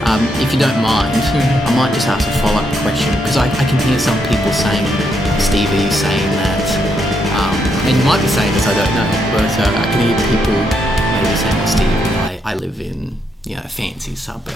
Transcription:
Already playing: F3 A3 A4 D5
0.06 D2 D3 A3 D4 D5, kick, snare, crash
0.32 D2 D3 A3 D4, snare, closed hi-hat
0.59 A2 D3 A3 D4 E4 E5, snare, closed hi-hat
0.85 D2 D3 A3 D4 F5, snare, closed hi-hat
1.00 kick
1.12 D2 D3 A3 D4, snare, closed hi-hat
1.27 kick
1.39 D3 A3 D4, snare, closed hi-hat
1.65 A2 D3 F3 A3 D4 E5, snare, closed hi-hat
1.92 D3 A3 D4 F5, snare, closed hi-hat
2.18 D2 D3 A3 D4, kick, snare, closed hi-hat
2.45 D2 D3 A3 D4, snare, closed hi-hat
2.72 D2 D3 A3 D4 E5, snare, closed hi-hat
2.99 D3 A3 D4 F5, snare, closed hi-hat
3.13 kick
3.25 A1 D3 A3 D4, snare, closed hi-hat
3.40 kick
3.51 D2 D3 A3 D4, snare, closed hi-hat
3.77 D2 D3 F3 A3 D4, snare, closed hi-hat
3.82 D5
4.04 A2 D3 A3 D4, snare, closed hi-hat
4.09 E5
4.31 G1 G2 D3 G3 D4 G4 B4, kick, snare
4.46 snare
4.58 G1 G2 D3 G3, snare
4.72 snare
4.84 D2 G2 D3 G3 G4, snare
4.89 D5
4.99 snare
5.10 G1 G2 D3 G3 D4 F5, snare
5.25 kick, snare
5.37 G1 G2 D3 G3 B3, snare
5.52 kick, snare
5.64 G2 D3 G3 D4, snare
5.78 snare
5.91 D2 G2 D3 G3, snare
5.95 D5
6.05 snare
6.17 G2 D3 G3 D4, snare
6.23 E5
6.32 snare
6.43 G1 G2 D3 G3, kick, snare
6.58 snare
6.70 G1 G2 D3 G3, snare
6.84 snare
6.96 G1 G2 D3 G3 G4, snare
7.01 F5
7.11 snare
7.23 G2 D3 G3 D4, snare
7.29 G5
7.39 kick, snare
7.50 D2 G2 D3 G3 B3, snare
7.65 kick, snare
7.72 snare
7.76 G1 G2 D3 G3 D4, snare
7.85 snare
7.92 snare
7.98 snare
8.03 G1 G2 D3 G3, snare
8.12 snare
8.20 snare
8.26 G2, snare
8.30 B1 D3 G3 D4, snare
8.39 snare
8.45 snare
8.52 snare
8.56 A1 A2 E3 A3 C4 E4 G4 C5 E5 A5, kick, crash
8.82 A1 E3 A3 C4 E4, kick, ride
9.10 A1 E3 G3 A3 C4 E4, snare, ride
9.14 E5
9.36 A1 E3 A3 C4 E4, kick, ride
9.40 A2 F5
9.64 A1 E3 G3 A3 C4 E4 G5, kick, ride
9.90 E3 A3 C4 E4, ride
10.16 G1 A2 E3 A3 C4 E4, snare, ride
10.43 A1 A3 C4 E4 G4, kick, ride
10.68 A1 A2 E3 A3 C4 E4 A5, kick, ride
10.96 A1 E3 A3 C4 E4, kick, ride
11.22 A1 E3 G3 A3 C4 E4 E5, snare, ride
11.49 A1 E3 A3 C4 E4, kick, ride
11.53 A2 F5
11.76 A1 E3 G3 A3 C4 E4, kick, ride
11.81 G5
12.02 A1 E3 A3 C4 E4, ride

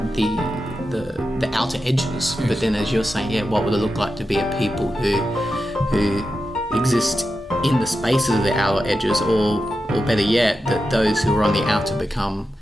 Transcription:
Already playing: G4
0.00 G3 A#3 D#4
0.22 A#4 A#5
0.38 F1 F2 A4 A5
0.78 F3 C4
1.18 C2 C3
1.58 F3 C4
1.97 F1 F2
2.38 G1 G2
2.78 A1 A2
3.16 C2 C3
3.56 A#1 A#2
3.95 F3 D4
4.34 F1 F2 G4 D5 G5
4.73 F3 D4 F4 F5
4.95 A4 A5
5.13 A#1 A#2 A#4 A#5
5.35 C5 C6
5.51 F3 D4 D5 D6
5.75 C5 C6
5.91 F1 F2
6.32 F3 D4
6.55 A#4 A#5
6.72 C2 C3 D#5 D#6
6.93 D5 D6
7.12 F3 A3 F4
7.50 F1 F2 C5 C6
7.73 A4 A5
7.91 F3 A3 F4
8.13 C5 C6
8.30 C2 C3 A4 A5
8.51 A#4 A#5
8.71 F3 A3 F4
8.92 A4 A5
9.10 F1 F2 C5 A5 C6
9.49 F3 A3 F4
9.71 A4 A5
9.89 D1 D2
10.27 F3 A#3 F4
10.66 D1 D2 A#4 F5 A#5
11.06 F3 A#3 F4 A4 A5
11.27 A#4 A#5
11.44 D#1 D#2 C5 C6
11.66 D5 D6
11.83 D#3 G3 G4

